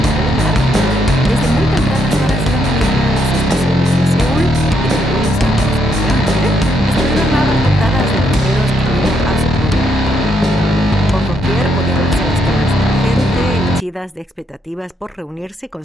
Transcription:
<<
  \new Staff \with { instrumentName = "Distorted electric guitar" } { \clef bass \time 4/4 \key c \minor \tempo 4 = 87 <d, a, d>8 <aes, ees>16 <c, g,>16 <aes, ees aes>8 <f, c>16 <c, g,>16 <ees, bes, ees>8 <c, g, c>8 <g, d>16 <aes, ees>16 <c, g,>16 <f, c>16 | <c, g, c>4 <f, c f>4 <ees, bes, ees>8. <c, g, c>8. <c, g,>16 <d, a,>16 | <d, a, d>8 <aes, ees>16 <c, g,>16 <aes, ees aes>8 <f, c>16 <c, g,>16 <ees, bes, ees>8 <c, g, c>8 <g, d>16 <aes, ees>16 <c, g,>16 <f, c>16 | <c, g, c>4 <ees, bes, ees>4 <c, g, c>8. <aes, ees aes>4 <g, d g>16~ |
<g, d g>16 <c, g,>16 <f, c f>4 <d, a, d>8. <c, g, c>4 <f, c f>8. | }
  \new Staff \with { instrumentName = "Distorted electric guitar" } { \clef bass \time 4/4 \key c \minor <d, a, d>8 <aes, ees>16 <c, g,>16 <aes, ees aes>8 <f, c>16 <c, g,>16 <ees, bes, ees>8 <c, g, c>8 <g, d>16 <aes, ees>16 <c, g,>16 <f, c>16 | <c, g, c>4 <f, c f>4 <ees, bes, ees>8. <c, g, c>8. <c, g,>16 <d, a,>16 | <d, a, d>8 <aes, ees>16 <c, g,>16 <aes, ees aes>8 <f, c>16 <c, g,>16 <ees, bes, ees>8 <c, g, c>8 <g, d>16 <aes, ees>16 <c, g,>16 <f, c>16 | <c, g, c>4 <ees, bes, ees>4 <c, g, c>8. <aes, ees aes>4 <g, d g>16~ |
<g, d g>16 <c, g,>16 <f, c f>4 <d, a, d>8. <c, g, c>4 <f, c f>8. | }
  \new Staff \with { instrumentName = "Fingered electric bass" } { \clef bass \time 4/4 \key c \minor d,,8 aes,,16 c,,16 aes,,8 f,,16 c,,16 ees,,8 c,,8 g,,16 aes,,16 c,,16 f,,16 | c,,4 f,,4 ees,,8. c,,8. c,,16 d,,16 | d,,8 aes,,16 c,,16 aes,,8 f,,16 c,,16 ees,,8 c,,8 g,,16 aes,,16 c,,16 f,,16 | c,,4 ees,,4 c,,8. aes,,4 g,,16~ |
g,,16 c,,16 f,,4 d,,8. c,,4 f,,8. | }
  \new DrumStaff \with { instrumentName = "Drums" } \drummode { \time 4/4 <hh bd>8 hh16 <hh bd sn>16 <hh sn>16 hh16 <hh bd>16 <bd sn>16 hh8 <hh bd>16 hh16 <hh sn>16 <hh bd>16 <hh bd>16 hh16 | <hh bd>8 hh16 <hh sn>16 <hh sn>8 hh8 <hh bd>16 hh16 hh16 bd16 <hh sn>8 hh16 <hh bd>16 | <hh bd>8 hh16 <hh bd>16 <hh sn>16 hh16 <hh bd>8 sn16 sn8 tommh16 toml8 tomfh16 tomfh16 | <cymc bd tomfh>8. tomfh16 sn16 tomfh8 toml16 <bd tomfh>8 tomfh8 sn16 tomfh8 toml16 |
<bd tomfh>8. tomfh16 r16 tomfh16 bd16 toml16 <tomfh toml>8 tomfh8 <sn toml>16 tomfh8 toml16 | }
>>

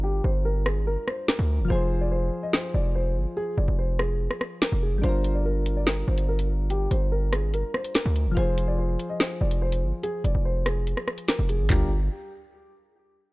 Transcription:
<<
  \new Staff \with { instrumentName = "Grand piano" } { \time 4/4 \key g \phrygian \tempo 4 = 144 g'8 c''8 bes'8 aes'8 bes'8 c''8 bes'4 | c''8. d''16 c''8. ees''16 c''8 d''8 c''8 r8 | aes'8 d''8 c''8 aes'4. bes'8 aes'8 | c''8. d''16 bes'8. d''16 bes'8 c''8 bes'8 r8 |
g'8 c''8 bes'8 aes'8 bes'8 c''8 bes'4 | c''8. d''16 c''8. ees''16 c''8 d''8 c''8 r8 | aes'8 d''8 c''8 aes'4. bes'8 aes'8 | g'8 r2. r8 | }
  \new Staff \with { instrumentName = "Synth keys" } { \time 4/4 \key g \phrygian <g d' f' bes'>1 | <f f' aes' c''>1~ | <f f' aes' c''>1 | <g d' f' bes'>1~ |
<g d' f' bes'>1 | <f f' aes' c''>1~ | <f f' aes' c''>1 | <g d' f' bes'>8 r2. r8 | }
  \new Staff \with { instrumentName = "808-style bass" } { \clef bass \time 4/4 \key g \phrygian g,,8 g,,4~ g,,16 aes,,16 g,,16 r4 d,8 f,,16 | f,,4. r4 f,,4 g,,16 r16 | r8 f,,16 f,,4. r4 f,,8 aes,,16 | g,,2~ g,,8 g,,4.~ |
g,,8 g,,4~ g,,16 aes,,16 g,,16 r4 d,8 f,,16 | f,,4. r4 f,,4 g,,16 r16 | r8 f,,16 f,,4. r4 f,,8 aes,,16 | g,,4 r2. | }
  \new DrumStaff \with { instrumentName = "Drums" } \drummode { \time 4/4 r4 r8 ss8 r8 ss8 sn4 | r4 r4 sn4 r4 | r4 r8 ss8 r16 ss16 ss8 sn4 | hh8 hh8 r8 hh8 <hh sn>8. hh16 r16 hh8. |
hh8 hh8 r8 <hh ss>8 hh8 ss16 hh16 <hh sn>8 hh8 | hh8 hh8 r8 hh8 <hh sn>8. hh16 r16 hh8. | hh8 hh8 r8 <hh ss>8 hh16 ss16 ss16 hh16 <hh sn>8 hh8 | <hc bd tomfh>4 r4 r4 r4 | }
>>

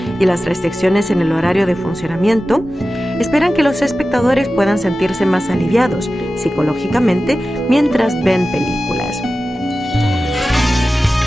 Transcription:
<<
  \new Staff \with { instrumentName = "Violin" } { \time 4/4 \key b \dorian \tempo 4 = 88 a'2.~ a'8 r8 | e''4 d''4 cis''4 a'4 | gis'2.~ gis'16 b'16 d''16 fis''16 | gis''4. fis''8 fis''4. a''8 | }
  \new Staff \with { instrumentName = "Ambient pad" } { \time 4/4 \key b \dorian << { <fis' cis''>1 | <e' e''>1 | <fis' cis''>2 <e' e''>2 | <fis' d''>1 | } \\ { fis1 | b1 | ais2 b2~ | b1 | } >> }
  \new Staff \with { instrumentName = "Felt piano" } { \time 4/4 \key b \dorian b,,8 fis'8 cis''8 cis'8 b,,8 fis'8 cis''8 cis'8 | b,,8 e'8 gis'8 b8 b,,8 e'8 e'8 cis'8 | b,,8 fis'8 ais'8 cis'8 b,,8 e'8 b'8 b8 | b,,8 d'8 b'8 b8 fis,8 d'8 b'8 b8 | }
>>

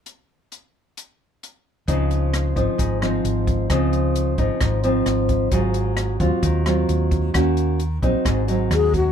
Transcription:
<<
  \new Staff \with { instrumentName = "Alto flute" } { \time 4/4 \key des \major \tempo 4 = 132 r1 | r1 | r1 | r1 |
r2. aes'8 ges'8 | }
  \new Staff \with { instrumentName = "Nylon-string guitar" } { \time 4/4 \key des \major << { r1 | <f c' ees'>4. <f c' ees'>4 <f c' ees'>4. | <f c' ees'>4. <f c' ees'>4 <f c' ees'>4. | <ges c' f'>4. <ges c' f'>4 <ges c' f'>4. |
<bes des' ges'>4 r8 <ges c' ees'>4 <ges c' ees'>4. | } \\ { r1 | des2 aes,2 | des2 aes,2 | aes,2 ees2 |
ees2 aes,2 | } >> }
  \new Staff \with { instrumentName = "Fingered electric bass" } { \clef bass \time 4/4 \key des \major r1 | des,4. aes,,16 r16 aes,,4 aes,,4 | des,4. aes,,16 r16 aes,,4 aes,,4 | aes,,4. ees,16 r16 ees,4 ees,4 |
ees,4. bes,,16 r16 aes,,4 ees,4 | }
  \new DrumStaff \with { instrumentName = "Drums" } \drummode { \time 4/4 hh4 hh4 hh4 hh4 | <hh bd>8 hh8 <hh ss>8 <hh bd>8 <hh bd>8 <hh ss>8 hh8 <hh bd>8 | <hh bd ss>8 hh8 hh8 <hh bd>8 <hh bd ss>8 hh8 <hh ss>8 <hh bd>8 | <hh bd>8 hh8 <hh ss>8 <hh bd>8 <hh bd>8 <hh ss>8 hh8 <hh bd>8 |
<hh bd ss>8 hh8 hh8 <hh bd>8 <hh bd ss>8 hh8 <hh ss>8 <hh bd>8 | }
>>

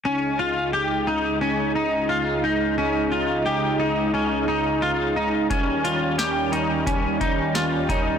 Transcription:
<<
  \new Staff \with { instrumentName = "Clean electric guitar" } { \time 4/4 \key des \lydian \tempo 4 = 88 des'8 f'8 g'8 ees'8 des'8 ees'8 f'8 ees'8 | des'8 f'8 g'8 ees'8 des'8 ees'8 f'8 ees'8 | des'8 f'8 g'8 ees'8 des'8 ees'8 f'8 ees'8 | }
  \new Staff \with { instrumentName = "Analog synth pad" } { \clef bass \time 4/4 \key des \lydian <des, des aes ees'>1~ | <des, des aes ees'>1 | <ees, ees g des'>1 | }
  \new DrumStaff \with { instrumentName = "Drums" } \drummode { \time 4/4 r4 r4 r4 r4 | r4 r4 r4 r4 | <hh bd>8 hh8 <hh sn>8 hh8 <hh bd>8 <hh bd>8 <hh sn>8 <hh bd>8 | }
>>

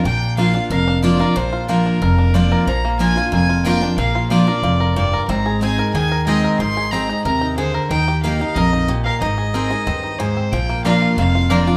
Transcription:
<<
  \new Staff \with { instrumentName = "Fiddle" } { \time 4/4 \key bes \mixolydian \tempo 4 = 183 g''4 f''4 f''4 d''4 | c''4 bes'2 d''4 | bes''4 aes''4 aes''4 g''4 | f''4 d''2 d''4 |
bes''4 aes''4 aes''4 ees''4 | c'''4 bes''4 bes''4 c''4 | g''4 f''4 ees''4 r8 f''8 | ees''2. c''4 |
g''4 f''4 f''4 d''4 | }
  \new Staff \with { instrumentName = "Mandolin" } { \time 4/4 \key bes \mixolydian r1 | r1 | r1 | r1 |
r1 | r1 | r1 | r1 |
r4 <bes f' d'' bes''>8 r4. <bes f' d'' bes''>8 r8 | }
  \new Staff \with { instrumentName = "Five-string banjo" } { \time 4/4 \key bes \mixolydian d'4 bes8 d'8 bes'8 d'8 f'8 bes'8 | d'8 f'8 bes8 d'8 bes'8 d'8 f'8 bes'8 | f8 bes8 bes'8 f'8 bes8 f'8 bes'8 d'8 | bes8 f'8 bes8 bes'8 f'8 bes'8 f'8 bes'8 |
c'8 aes'8 c'8 bes'8 aes'8 bes'8 aes'8 bes'8 | ees'8 aes'8 c'8 ees'8 bes'8 ees'8 aes'8 bes'8 | ees'8 g'8 bes8 ees'8 bes'8 ees'8 g'8 bes'8 | ees'8 aes'8 bes'8 aes'8 c'8 ees'8 aes'8 c'8 |
f8 bes8 bes'8 f'8 bes8 f'8 bes'8 d'8 | }
  \new Staff \with { instrumentName = "Steel-string acoustic guitar" } { \time 4/4 \key bes \mixolydian << { r4 <f bes d' f'>8 <d' f'>8 r4 <f bes d' f'>8 <d' f'>8 | r4 <f bes d' f'>4 r4 <f bes d' f'>4 | r4 <f bes d' f'>8 <d' f'>8 r4 <f bes d' f'>8 <d' f'>8 | r4 <f bes d' f'>8 <d' f'>8 r2 |
r4 <aes c' ees' aes'>8 <ees' aes'>8 r4 <aes c' ees' aes'>4 | r4 <aes c' ees' aes'>8 <ees' aes'>8 r2 | r4 <ees bes ees' g'>8 <ees' g'>8 r2 | r4 <aes c' ees' aes'>8 <ees' aes'>8 r2 |
r4 <f bes d' f'>4 r4 <f bes d' f'>8 <d' f'>8 | } \\ { bes,2 f,2 | bes,2 f,2 | r2 f,2 | bes,2 f,4 g,4 |
aes,2 ees2 | aes,2 c4 d4 | ees2 f,4 bes,4 | aes,2 g,4 aes,4 |
bes,2 f,2 | } >> }
  \new Staff \with { instrumentName = "Upright bass" } { \clef bass \time 4/4 \key bes \mixolydian bes,,2 f,,2 | bes,,2 f,,2 | bes,,2 f,,2 | bes,,2 f,,2 |
aes,,2 ees,2 | aes,,2 ees,2 | ees,2 bes,,2 | aes,,2 ees,2 |
bes,,2 f,,2 | }
>>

